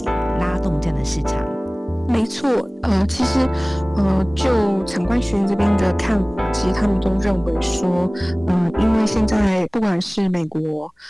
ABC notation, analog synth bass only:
X:1
M:4/4
L:1/16
Q:"Swing 16ths" 1/4=76
K:Am
V:1 name="Analog synth bass" clef=bass
A,,,6- A,,, z E,, E,,2 z3 _E,,2 | D,,6- D,, z A,,, A,,,2 z E,,2 _B,,,2 | A,,,6- A,,, z E,, E,,2 z C,, z C,, B,,, |]